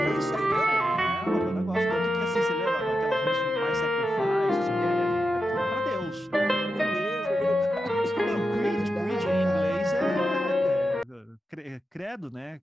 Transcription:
X:1
M:4/4
L:1/8
Q:"Swing" 1/4=130
K:Eblyd
V:1 name="Alto saxophone"
z6 z A | B2 B c A c c B- | B A G F4 A | c2 z d c e2 _d |
_d _c B _A2 A2 B | _d2 d e c d2 B |]
V:2 name="Grand piano"
[E,B,CDG] z4 [F,A,CEA] z2 | z8 | z3 [G,_DEFB]3 z2 | z3 [_A,CEGc]3 z2 |
z3 [_A,B,DFB]3 z2 | z3 [_G,_DEF_A]3 z2 |]
V:3 name="Tenor saxophone"
E G A F _G z2 A, | B,2 B, C A, C C B,- | B, A, G, F,4 A, | C2 z D C E2 _D |
_D _C B, _A,2 A,2 B, | _D2 D E C D2 B, |]
V:4 name="Upright bass" clef=bass
C,,2 E,,2 F,, z _G,,2 | F,,2 E,,2 D,,2 C,,2 | E,,2 _D,,2 B,,,2 F,,,2 | _A,,,2 C,, z D,, z E,,2 |
F,, z _A,,2 B,,2 A,,2 | _G,,2 (3F,, E,, _D,, E,,2 D,,2 |]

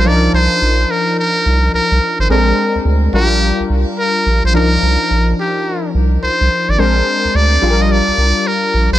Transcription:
X:1
M:4/4
L:1/16
Q:"Swing 16ths" 1/4=107
K:Cm
V:1 name="Muted trumpet"
d2 c4 B2 B4 B3 c | B4 z2 G4 z2 B3 c | B6 G4 z2 c3 d | c4 d3 e d4 B3 c |]
V:2 name="Synth keys"
[F,DEB]16 | [A,CD=AB]6 [G,DFB]8- [G,DFB]2 | [F,DEB]16 | [A,CDB]6 [G,DFAB]8- [G,DFAB]2 |]
V:3 name="Analog synth bass" clef=bass
C,,2 C,, z B,,,2 z4 C,,2 C,, C,, z A,,, | B,,,2 z D,, D,,2 B,,,3 C,, C,, z3 B,,, B,,, | C,,2 C,, z B,,,2 z4 C,,2 C,, C,, z A,,, | B,,,2 z D,, D,,2 B,,,3 C,, C,, z3 B,,, B,,, |]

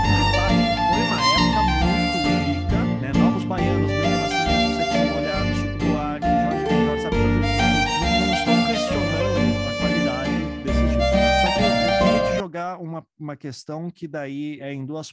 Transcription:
X:1
M:4/4
L:1/16
Q:"Swing" 1/4=135
K:Gm
V:1 name="Violin"
b2 d2 f2 a2 b2 c'2 (3b2 a2 g2 | f6 z8 z2 | z2 d2 f2 g2 f2 f2 d2 d2- | d2 z12 z2 |
z2 f2 g2 b2 f2 g2 f2 e3/2 ^c/2 | d2 c2 d8- d2 z2 | z2 f2 g2 b2 f2 g2 f2 e2 |]
V:2 name="Steel-string acoustic guitar"
z16 | z16 | G16- | G8 F2 G2 A4 |
B16- | B12- B2 z2 | d4 e4 d4 c4 |]
V:3 name="Steel-string acoustic guitar"
[D,F,B,DG]2 z2 [D,F,B,DG]2 z2 [D,F,B,DG]2 z2 [D,F,B,DG]2 z2 | [D,F,B,DG]2 z2 [D,F,B,DG]2 z2 [D,F,B,DG]2 z2 [D,F,B,DG]2 z2 | [D,F,B,DG]2 z2 [D,F,B,DG]2 z2 [D,F,B,DG]2 z2 [D,F,B,DG]2 z2 | [D,F,B,DG]2 z2 [D,F,B,DG]2 z2 [D,F,B,DG]2 z2 [D,F,B,DG]2 z2 |
[D,F,B,DG]2 z2 [D,F,B,DG]2 z2 [D,F,B,DG]2 z2 [D,F,B,DG]2 z2 | [D,F,B,DG]2 z2 [D,F,B,DG]2 z2 [D,F,B,DG]2 z2 [D,F,B,DG]2 z2 | [C,G,B,EG]2 z2 [C,G,B,EG]2 z2 [C,G,B,EG]2 z2 [C,G,B,EG]2 z2 |]
V:4 name="Upright bass" clef=bass
G,,,4 A,,,4 B,,,4 C,,4 | D,,4 F,,4 B,,4 A,,4 | G,,,8 D,,8 | G,,,8 D,,8 |
G,,,8 D,,8 | G,,,8 D,,8 | C,,8 B,,,4 A,,,4 |]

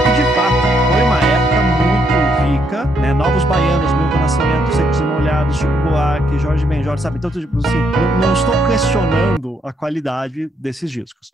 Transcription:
X:1
M:4/4
L:1/16
Q:"Swing 16ths" 1/4=102
K:Dbmix
V:1 name="Violin section"
[=B=b]16 | z16 | z16 | z16 |]
V:2 name="Upright piano"
[^D^F=B^d^f]2 [DFBda]2 [DFBd=f]2 [D^FBd^f]2 [DFBdf]2 [DFBd=f]2 [D^FBd^f]2 [DFBd=f]2 | z4 [A,A]2 [Cc]2 [Dd]2 d2 [Cc]2 [B,B]2 | A8 z8 | z4 [B,B]2 [Cc]2 [Dd]2 [Dd]2 [Cc]2 [B,B]2 |]
V:3 name="Upright piano" clef=bass
=B,,6 z8 z2 | [F,A,D]8- [F,A,D]2 [F,A,D]2 z4 | [F,A,D]6 [F,A,D]2 z8 | z6 [F,B,D]2 z8 |]
V:4 name="Fingered electric bass" clef=bass
=B,,,2 z B,,, B,,,2 D,,2 B,,,2 B,,,2 B,,,2 B,,,2 | D,,2 z D,, D,,2 D,,2 D,,2 D,,2 D,,2 C,,2 | D,,2 z D,, D,,2 D,,2 D,,2 D,,2 D,,2 A,,,2 | B,,,2 z B,,, B,,,2 B,,,2 B,,,2 B,,,2 B,,,2 A,,,2 |]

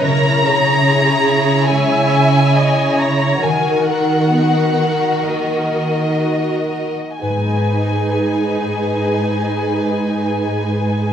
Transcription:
X:1
M:4/4
L:1/16
Q:1/4=64
K:G#m
V:1 name="Violin section"
a8 g6 a2 | g2 f6 d8 | g16 |]
V:2 name="Viola section"
A2 G6 e4 d2 c2 | A4 B,2 A6 F2 z2 | [DG]16 |]
V:3 name="Violin section"
[Ec]16 | [FA]12- [FA]3 z | B16 |]
V:4 name="Harp"
C,2 C2 G2 e2 G,2 C2 G2 e2 | D,2 D2 A2 f2 A,4 A2 f2 | [G,,G,B,DGd]16 |]
V:5 name="Cello section" clef=bass
C,16 | D,12- D,3 z | G,,16 |]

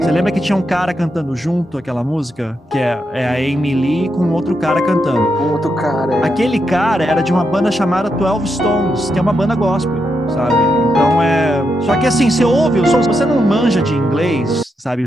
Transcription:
X:1
M:3/4
L:1/16
Q:1/4=63
K:Fm
V:1 name="Grand piano"
f8 z2 [Aa]2- | [Aa]6 [cc']2 [Bb]4 | [Aa]4 [Gg]4 z2 [_G_g]2- | [_G_g]6 [Bb]2 [Aa]4 |
[_G_g]4 [Ff]4 z4 |]
V:2 name="Grand piano" clef=bass
[F,,E,A,Gc]12 | F,, C, F, A, =D F D F A,, E, F, A, | F,, C, F, G, C E F E B,,, F,, F, G, | E,, B,, _G, B, C E C B, _G,, D, G, B, |
E,, B,, F, B, D E D B, A,, E, _G, B, |]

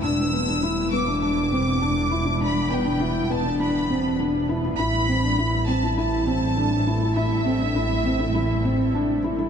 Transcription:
X:1
M:4/4
L:1/16
Q:1/4=101
K:Em
V:1 name="Violin section"
e'6 d'2 d'8 | b2 g4 a2 b4 z4 | b6 a2 a8 | e12 z4 |]
V:2 name="Felt piano"
D2 B, D E2 B, D D2 C2 D2 E E | D2 B, D E2 B, D D2 C2 D2 E E | E2 C D E2 C E E2 C2 D2 E E | E2 C D E2 C E E2 C2 D2 E E |]
V:3 name="Ambient pad"
[G,B,DEB]16- | [G,B,DEB]16 | [G,A,CEA]16- | [G,A,CEA]16 |]
V:4 name="Double bass section" clef=bass
E,,,16- | E,,,16 | A,,,16- | A,,,16 |]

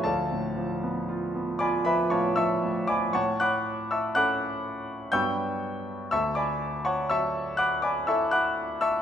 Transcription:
X:1
M:3/4
L:1/16
Q:1/4=60
K:Dlyd
V:1 name="Grand piano"
[Ad=fa]6 [dgbd'] [Begb] [cfac'] [eac'e']2 [dgbd'] | [cfac'] [fbd'f']2 [eac'e'] [fbd'f']4 [=gc'e'=g']4 | [eac'e'] [dgbd']2 [cfac'] [eac'e']2 [fbd'f'] [dgbd'] [eac'e'] [fbd'f']2 [eac'e'] |]
V:2 name="Grand piano" clef=bass
[D,,=F,] A,, F, B, =F B, F F, A,, F, A,, F, | A,,4 [CA]4 [=G,,F,B,DB]4 | D,,4 F,4 [EA]4 |]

